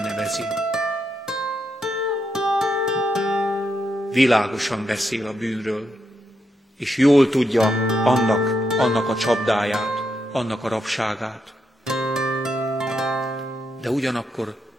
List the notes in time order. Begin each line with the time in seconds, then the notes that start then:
0.04 E5
0.09 E5
0.18 E5
0.25 E5
0.33 E5
0.41 E5
0.51 E5
0.57 E5
0.74 D5
1.28 C5
1.82 A4
2.14 G4
2.35 G4
2.61 A4
2.88 G4
3.15 G3 G4
7.60 A2 A4
7.89 G4
8.16 A4
8.70 C5
9.24 D5
9.74 C5
11.87 C3 C5
12.16 D5
12.45 E5
12.80 A5 C6
12.87 E5 G5
12.91 D5
12.98 C5